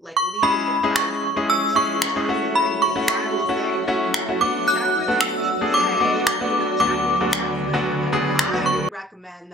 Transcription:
0.17 C#6
0.42 G#3 C#4 E4 G#4 C#5 E5 B5 C#6
0.83 G#3 C#4 E4 G#4
0.96 C#6, finger snap
1.36 G#3 C#4 E4 G#4
1.50 E6
1.75 G#3 C#4 E4 G#4 C#6
2.02 finger snap
2.16 G#3 C#4 E4 G#4
2.28 A3 C#4 E4 F#4 F#5
2.55 B5
2.82 C#6
2.95 A3 C#4 E4 F#4
3.08 C#6, finger snap
3.49 A3 C#4 E4 F#4
3.88 A3 C#4 E4 F#4
4.14 finger snap
4.28 A3 C#4 E4 F#4
4.41 A3 B3 D4 F#4 B4 D5 D6
4.68 F#6
5.08 A3 B3 D4 F#4
5.21 E6, finger snap
5.61 A3 B3 D4 G#4
5.74 D6
6.00 A3 B3 D4 F#4
6.27 D6, finger snap
6.41 A3 B3 D4 F#4
6.80 D2 D3 F#3 B3 D4 F#4 B5 D6
7.21 D2 F#3 B3 D4 F#4
7.33 finger snap
7.73 D2 F#3 B3 D4 F#4
8.12 D2 F#3 B3 D4 G#4
8.39 finger snap
8.53 D2 F#3 B3 D4 F#4
8.66 C#6

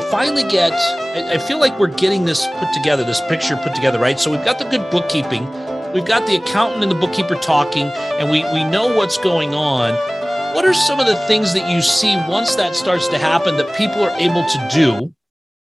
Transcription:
Already playing: G4 D5
0.10 G2 E3 C4 G4 C5
0.24 G2 E3 C4 G4 E5
0.39 G2 E3 C4 G4
0.55 E3 C4 G4 D5
0.70 A2 F3 C4 G4 F5
0.86 F3 C4 G4
1.00 A2 F3 C4 G4 E5
1.15 A2 F3 C4 G4 F5
1.32 A2 F3 C4 G4
1.45 F3 C4 G4
1.61 A2 F3 C4 G4
1.77 F3 C4 G4
1.92 A2 F3 C4 G4
2.07 A2 F3 C4 G4
2.22 A2 F3 C4 G4
2.38 F3 C4 G4 G5
2.53 A2 F3 C4 F4 A5
2.68 F3 C4 F4
2.83 A2 F3 C4 F4 G5
2.98 A2 F3 C4 F4 F5
3.12 A2 F3 C4 F4
3.28 F3 C4 F4 E5
3.41 A2 F3 C4 F4 F5
3.56 F3 C4 F4
3.72 A2 F3 C4 F4 A5
3.86 A2 F3 C4 F4 F5
4.01 A2 F3 C4 F4
4.17 F3 C4 F4 F5
4.32 G2 D3 C4 E4 E5
4.47 D3 C4 E4 G5
4.61 G2 D3 C4 E5
4.65 E4
4.76 G2 D3 C4 E4 D5
4.91 G2 D3 C4 E4
5.08 D3 C4 E4
5.23 G2 D3 C4 E4
5.37 D3 C4 E4
5.52 G2 D3 C4 E4
5.67 G2 D3 C4 E4
5.82 G2 D3 C4 E4
5.98 D3 C4 E4
6.14 A2 F3 C4 F4 A4
6.29 F3 C4 F4
6.43 A2 F3 C4 B4
6.47 F4
6.58 A2 F3 C4 F4 C5
6.74 A2 F3 C4 F4
6.90 F3 C4 F4 B4
7.04 A2 F3 C4 F4 A4
7.20 F3 C4 F4 D5
7.33 A2 F3 C4 F4 C5
7.50 A2 F3 C4 F4 A4
7.65 A2 F3 C4 F4
7.81 F3 C4 F4 F5
7.96 G2 D3 B3 D4 E5
8.11 D3 B3 D4 D5
8.25 G2 D3 B3 E5
8.29 D4
8.40 G2 D3 B3 D4 F5
8.56 G2 D3 B3 D4 G5
8.71 D3 B3 D4 E5
8.86 G2 D3 B3 D4 D5
9.01 D3 B3 D4 B4
9.15 G2 D3 B3 D4 B4
9.31 G2 D3 B3 D4 B4
9.46 G2 D3 B3 D4
9.61 D3 B3 D4 D5
9.76 G2 D3 B3 D4 D5
9.90 D3 B3 D4
10.07 G2 D3 B3 D4 E5
10.21 G2 D3 B3 D4 F5
10.36 G2 D3 B3 D4
10.51 D3 B3 D4 G5
10.66 G2 D3 B3 D4 A5
10.81 D3 B3 D4
10.98 G2 D3 B3 D4 G5
11.13 G2 D3 B3 D4 F5
11.27 G2 D3 B3 D4
11.43 D3 B3 D4 E5
11.57 A2 F3 C4 F4 F5
11.73 F3 C4 F4
11.87 A2 F3 C4 F4 F5
12.03 A2 F3 C4 F4 G5
12.17 A2 F3 C4 F4
12.31 F3 C4 F4 F5
12.48 A2 F3 C4 F4 C5
12.64 F3 C4 F4
12.78 A2 F3 C4 F4
12.94 A2 F3 C4 F4 C5
13.08 A2 F3 C4 F4
13.22 F3 C4 F4 D5
13.37 G2 G3 C4 E4 D5
13.53 G3 C4 E4
13.68 G2 G3 C4 E4 E5
13.83 G2 G3 C4 E4 F5
13.97 G2 G3 C4 E4
14.13 G3 C4 E4 G5
14.28 G2 G3 C4 E4 A5
14.43 G3 C4 E4
14.58 G2 G3 C4 E4 G5
14.73 G2 G3 C4 E4 F5
14.89 G2 G3 C4 E4

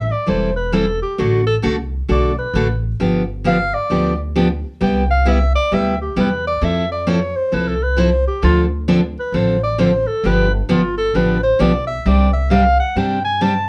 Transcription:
Already playing: A1 E5
0.11 D5
0.26 E1 E3 G3 C4 E4 A4 C5
0.56 B4
0.72 E3 G3 C4 E4 A4
1.02 G4
1.18 A1 D3 A3 D4 F#4 A4
1.47 A4
1.62 C2 D3 A3 D4 F#4 A4
2.09 B1 D3 A3 D4 F#4 A4 D5
2.39 B4
2.54 A1 D3 A3 D4 F#4 A4
3.00 G1 D3 F3 B3 D4 G4
3.44 D3 F3 B3 D4 G4 F5
3.74 D5
3.90 D2 D3 F3 B3 D4 G4
4.36 D3 F3 B3 D4 G4
4.81 C2 C3 G3 B3 E4 G4 G5
5.11 F5
5.25 C3 G3 B3 E4 G4 E5
5.55 D5
5.71 D2 C3 G3 B3 E4 G4 E5
6.01 G4
6.16 E2 C3 G3 B3 E4 G4 B4
6.47 D5
6.62 F2 F3 C4 E4 A4 E5
6.92 D5
7.07 F3 C4 E4 A4 C#5
7.36 C5
7.52 C2 F3 C4 E4 A4 B4
7.68 A4
7.83 B4
7.97 F3 C4 E4 A4 C5
8.27 G4
8.42 D2 D3 F3 C4 D4 F4 A4
8.88 D3 F3 C4 D4 A4
9.19 B4
9.32 A1 D3 F3 C4 D4 A4 C5
9.63 D5
9.78 D3 F3 C4 D4 A4 C5
10.07 A4
10.24 G1 D3 F3 B3 D4 G4 B4
10.54 D4
10.69 G1 D3 F3 B3 D4 F4 G4
10.98 A4
11.14 A1 D3 F3 B3 D4 G4 B4
11.43 C5
11.59 B1 D3 F3 B3 D4 G4 D5
11.87 E5
12.06 C2 C3 G3 C4 D4 G4 D5
12.33 E5
12.50 C3 G3 C4 D4 G4 F5
12.80 F#5
12.96 G2 C3 G3 C4 D4 G4 G5
13.25 G#5
13.41 C3 G3 C4 D4 G4 A5

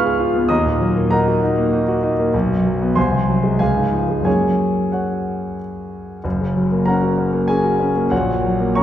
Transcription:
Already playing: C#2 G#2 G#3 B3 F4 G#4 B4 F5 G#5 C#6 F6 G#6
0.05 G#4
0.20 F4
0.35 B3
0.49 D#2 D#5 A#5 D#6
0.66 A#2
0.81 F#3
0.96 A#3
1.11 D#4 A#4 F#5 A#5
1.28 F#4
1.42 D#4
1.58 A#3
1.73 D#4
1.88 F#4
2.03 D#4
2.19 A#3
2.34 B1
2.50 F#2
2.65 F#3
2.82 B3
2.96 C2 C5 G#5 C6
3.12 C3
3.28 F#3
3.43 G#3
3.59 C#2 G#4 F5 G#5
3.76 G#2
3.92 F3
4.08 G#3
4.21 F#2 F#3 A#3 C#4
4.25 G#4 C#5 G#5
4.92 F#4 C#5 F#5
6.24 F#1 F#2
6.41 C#3
6.56 F#3
6.72 A#3
6.86 C#4 A#4 F#5 A#5
7.03 F#4
7.18 C#4
7.33 A#3
7.48 C#4 G#4 G#5
7.64 F#4
7.80 C#4
7.96 A#3
8.10 A#1 F#4 C#5 F#5
8.27 A#2
8.43 F#3
8.61 A#3
8.75 C#4 C#5 A#5 C#6

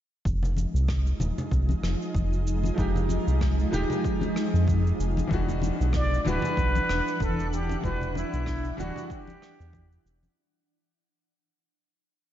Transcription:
0.25 F1 F3 G#3 D#4, kick, cabasa
0.43 low conga, cabasa
0.57 high conga, cabasa
0.74 C2, cabasa
0.88 kick, cross-stick, cabasa
1.07 cabasa
1.20 D#1, high conga, low conga, cabasa
1.38 low conga, cabasa
1.51 C2, kick, cabasa
1.69 high conga, cabasa
1.83 F1, cross-stick, cabasa
2.02 cabasa
2.15 F1, kick, high conga, cabasa
2.33 cabasa
2.47 cabasa
2.63 high conga, cabasa
2.74 F1 F3 G#3, kick
2.79 D#4 G4, cabasa
2.96 low conga, cabasa
3.09 high conga, cabasa
3.27 C2, cabasa
3.41 kick, cross-stick, cabasa
3.60 cabasa
3.71 D#1 F3 G#3 D#4 G4, high conga, low conga, cabasa
3.90 low conga, cabasa
4.04 kick, cabasa
4.21 high conga, cabasa
4.36 cross-stick, cabasa
4.54 F2, cabasa
4.67 kick, high conga, cabasa
4.87 cabasa
5.00 F1, cabasa
5.17 high conga, cabasa
5.27 E1 E3 G3 D4 F#5, kick
5.32 D4 F#4, cabasa
5.48 low conga, cabasa
5.62 high conga, cabasa
5.81 B1, cabasa
5.93 D5, kick, cross-stick, cabasa
6.14 cabasa
6.25 D1 E3 G3 D4 F#4 B4, high conga, low conga, cabasa
6.42 low conga, cabasa
6.57 B1, kick, cabasa
6.75 high conga, cabasa
6.89 E1, cross-stick, cabasa
7.08 cabasa
7.20 E1 A4, kick, high conga, cabasa
7.39 cabasa
7.53 G4, cabasa
7.69 high conga, cabasa
7.81 E1 E3 G3 D4 B4, kick
7.85 F#4, cabasa
8.02 low conga, cabasa
8.15 E4, high conga, cabasa
8.33 B1, cabasa
8.46 kick, cross-stick, cabasa
8.65 cabasa
8.77 D1 E3 G3 D4 F#4, high conga, low conga, cabasa
8.96 low conga, cabasa
9.10 G4, kick, cabasa
9.27 high conga, cabasa
9.42 cross-stick, cabasa
9.60 E2, cabasa
9.73 kick, high conga, cabasa
9.92 cabasa
10.05 E1, cabasa
10.23 high conga, cabasa

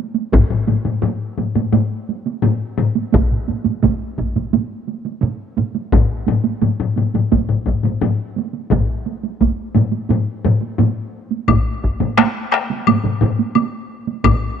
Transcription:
0.14 taiko high
0.33 taiko, taiko low-mid, taiko high
0.50 taiko low-mid
0.67 taiko low-mid, taiko high
0.85 taiko low-mid, taiko high
1.02 taiko low-mid, taiko high
1.38 taiko low-mid, taiko high
1.55 taiko low-mid, taiko high
1.73 taiko low-mid, taiko high
2.09 taiko high
2.26 taiko high
2.42 taiko low-mid, taiko high
2.78 taiko low-mid, taiko high
2.95 taiko high
3.12 taiko, taiko mid, taiko high
3.31 taiko mid
3.48 taiko mid, taiko high
3.65 taiko mid, taiko high
3.83 taiko, taiko mid, taiko high
4.18 taiko, taiko mid, taiko high
4.36 taiko mid, taiko high
4.53 taiko mid, taiko high
4.88 taiko high
5.05 taiko high
5.22 taiko mid, taiko high
5.57 taiko mid, taiko high
5.75 taiko high
5.92 taiko, taiko low-mid, taiko high
6.27 taiko low-mid, taiko high
6.44 taiko high
6.62 taiko low-mid, taiko high
6.80 taiko low-mid
6.96 taiko low-mid, taiko high
7.14 taiko low-mid, taiko high
7.32 taiko, taiko low-mid, taiko high
7.49 taiko low-mid
7.66 taiko, taiko low-mid, taiko high
7.83 taiko low-mid, taiko high
8.01 taiko low-mid, taiko high
8.36 taiko high
8.54 taiko high
8.71 taiko, taiko low-mid, taiko mid, taiko high
9.06 taiko high
9.23 taiko high
9.41 taiko, taiko high
9.75 taiko low-mid, taiko mid, taiko high
9.92 taiko high
10.09 taiko low-mid, taiko mid, taiko high
10.45 taiko low-mid, taiko mid, taiko high
10.61 taiko high
10.79 taiko low-mid, taiko mid, taiko high
11.31 taiko high
11.48 taiko, taiko low-mid, taiko mid, taiko high, high woodblock
11.84 taiko
12.00 taiko low-mid, taiko mid, taiko high
12.17 taiko rim, taiko high, high woodblock
12.52 taiko rim, high woodblock
12.70 taiko high
12.87 taiko low-mid, taiko mid, taiko high, high woodblock
13.04 taiko low-mid, taiko mid
13.21 taiko low-mid, taiko mid, taiko high
13.39 taiko high
13.55 taiko high, high woodblock
14.07 taiko high
14.24 taiko, taiko low-mid, taiko mid, taiko high, high woodblock

